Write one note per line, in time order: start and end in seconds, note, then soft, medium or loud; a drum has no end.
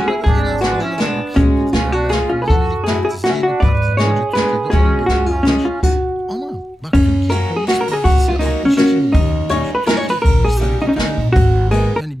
0.08 0.24 E4 medium
0.08 0.22 G#4 medium
0.24 0.74 G#1 medium
0.24 0.60 D4 medium
0.24 0.62 G#4 medium
0.24 kick medium
0.24 closed hi-hat soft
0.61 0.81 G#3 medium
0.61 0.81 B3 medium
0.61 0.82 D4 medium
0.61 0.81 D4 medium
0.61 0.80 F#4 medium
0.61 0.82 G#4 medium
0.61 snare medium
0.61 closed hi-hat soft
0.80 0.99 C#4 medium
0.80 1.00 E4 medium
0.98 1.18 G#3 medium
0.98 1.18 B3 medium
0.98 1.37 B3 medium
0.98 1.19 D4 soft
0.98 1.37 D4 medium
0.98 1.19 G#4 medium
0.98 snare medium
0.98 closed hi-hat soft
1.34 1.61 C#2 medium
1.34 1.66 G#3 medium
1.34 1.71 G#3 medium
1.34 1.66 C#4 medium
1.34 1.75 C#4 medium
1.34 1.66 F#4 medium
1.34 1.66 G#4 medium
1.34 kick medium
1.34 closed hi-hat soft
1.73 2.22 C#2 medium
1.73 1.93 G#3 medium
1.73 1.92 C#4 medium
1.73 1.93 C#4 medium
1.73 1.92 F4 medium
1.73 1.94 F4 soft
1.73 1.94 G#4 medium
1.73 snare medium
1.73 closed hi-hat soft
1.92 2.11 D4 medium
1.92 2.11 F#4 medium
2.09 2.30 G#3 medium
2.09 2.30 C#4 soft
2.09 2.29 F4 medium
2.09 2.31 F4 soft
2.09 2.31 G#4 medium
2.09 snare medium
2.09 closed hi-hat soft
2.28 2.40 C#4 medium
2.28 2.42 F4 medium
2.41 2.48 G#4 medium
2.41 2.47 B4 medium
2.48 2.98 F#2 medium
2.48 2.83 F#4 medium
2.48 2.87 A4 medium
2.48 kick medium
2.48 closed hi-hat soft
2.84 3.06 A3 medium
2.84 3.06 C#4 medium
2.84 3.04 E4 medium
2.84 3.04 G#4 medium
2.84 snare medium
2.84 closed hi-hat soft
2.88 3.07 E4 soft
2.88 3.07 F#4 medium
3.05 3.14 E4 medium
3.05 3.10 G#4 medium
3.24 3.44 A3 medium
3.24 3.34 C#4 medium
3.24 3.44 C#4 soft
3.24 3.45 E4 medium
3.24 3.29 F#4 medium
3.24 3.45 F#4 medium
3.24 snare medium
3.24 closed hi-hat soft
3.43 3.61 D4 medium
3.43 3.62 F#4 medium
3.60 4.10 G#2 loud
3.60 3.96 B4 medium
3.60 3.97 D5 loud
3.60 kick medium
3.60 closed hi-hat soft
3.97 4.18 G#3 medium
3.97 4.18 B3 soft
3.97 4.19 D4 medium
3.97 4.33 G#4 medium
3.97 4.19 G#4 medium
3.97 4.33 C#5 medium
3.97 snare medium
3.97 closed hi-hat soft
4.33 4.55 G#3 medium
4.33 4.55 B3 medium
4.33 4.55 D4 medium
4.33 4.69 G#4 medium
4.33 4.55 G#4 medium
4.33 4.72 B4 medium
4.33 snare soft
4.33 closed hi-hat soft
4.70 4.97 C#2 medium
4.70 5.02 G#3 medium
4.70 5.06 C#4 medium
4.70 5.02 C#4 medium
4.70 5.02 F#4 medium
4.70 5.05 G#4 medium
4.70 5.02 G#4 medium
4.70 kick medium
4.70 closed hi-hat soft
5.06 5.56 C#2 medium
5.06 5.28 G#3 medium
5.06 5.26 C#4 medium
5.06 5.29 C#4 soft
5.06 5.26 F#4 medium
5.06 snare soft
5.06 closed hi-hat soft
5.11 5.29 F4 soft
5.11 5.29 G#4 medium
5.26 5.45 C#4 medium
5.26 5.45 F4 medium
5.43 5.63 G#3 medium
5.43 5.65 G#3 medium
5.43 5.64 C#4 medium
5.43 5.65 C#4 medium
5.43 5.65 F4 soft
5.43 snare medium
5.43 closed hi-hat soft
5.48 5.66 G#4 medium
5.63 5.80 C#4 medium
5.63 5.81 F4 medium
5.83 6.73 F#4 medium
5.83 kick medium
5.83 crash medium
6.93 7.43 F#2 loud
6.93 7.32 C#4 medium
6.93 kick medium
6.93 ride soft
7.30 7.50 F#3 medium
7.30 7.50 A#3 medium
7.30 7.51 C#4 medium
7.30 7.51 F#4 medium
7.30 7.56 A#4 medium
7.30 ride soft
7.56 7.68 G#4 medium
7.67 7.87 F#3 medium
7.67 7.87 A#3 soft
7.67 7.87 C#4 medium
7.67 7.81 F#4 medium
7.67 7.88 F#4 medium
7.67 snare medium
7.67 ride soft
7.81 7.90 A#4 medium
7.88 ride soft
7.92 8.05 G#4 medium
7.92 7.94 A#4 medium
8.04 8.52 C#2 medium
8.04 8.29 F#4 loud
8.04 kick medium
8.04 ride soft
8.28 8.39 F4 medium
8.39 8.60 F#3 medium
8.39 8.60 A#3 medium
8.39 8.61 C#4 medium
8.39 8.63 D#4 medium
8.39 8.61 F#4 medium
8.39 ride soft
8.65 8.76 C#4 medium
8.77 8.97 F#3 medium
8.77 8.97 A#3 medium
8.77 9.15 C#4 medium
8.77 8.97 C#4 medium
8.77 8.98 F#4 medium
8.77 snare medium
8.77 ride soft
9.12 9.62 D#2 loud
9.12 9.51 D#4 medium
9.12 kick medium
9.12 ride soft
9.49 9.69 G3 medium
9.49 9.70 A#3 medium
9.49 9.70 C#4 medium
9.49 9.70 D#4 medium
9.49 9.74 C#5 medium
9.49 ride soft
9.75 9.87 B4 medium
9.86 10.06 G3 medium
9.86 10.06 A#3 medium
9.86 10.06 C#4 medium
9.86 10.07 D#4 medium
9.86 9.97 A#4 loud
9.86 snare medium
9.86 ride soft
9.97 10.10 C#5 medium
10.08 10.21 B4 loud
10.08 ride soft
10.22 10.72 A#1 medium
10.22 10.48 A#4 loud
10.22 kick medium
10.22 ride soft
10.45 10.57 G#4 medium
10.57 10.80 G3 medium
10.57 10.80 A#3 medium
10.57 10.81 G4 medium
10.62 10.80 C#4 soft
10.62 10.81 D#4 medium
10.62 ride soft
10.82 10.87 D#4 medium
10.87 10.91 C#4 medium
10.87 10.95 D#4 medium
10.96 11.16 C#3 medium
10.96 11.17 G3 medium
10.96 11.17 A#3 soft
10.96 11.17 C#4 soft
10.96 11.32 D#4 medium
10.96 11.17 D#4 soft
10.96 snare medium
10.96 ride soft
11.17 11.33 A#2 medium
11.32 11.84 G#1 loud
11.32 11.71 F#4 loud
11.32 kick medium
11.32 ride soft
11.71 11.91 G#3 medium
11.71 11.92 A#3 soft
11.71 11.92 B3 soft
11.71 11.92 D#4 medium
11.71 11.97 G#4 medium
11.71 ride soft
11.96 12.01 A#4 medium